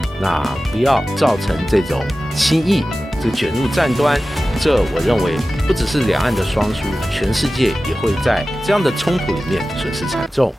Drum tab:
HH |xxxxxxxxxx|xxxxxxxxxx|xxxxxxxxxx|xxxxxxxxxx|
SD |--oo--oo--|-oo---oo--|-oo---o---|--o---o--o|
BD |o--o---oo-|o----o----|o--o---oo-|o----o----|

HH |----------|
SD |----------|
BD |----------|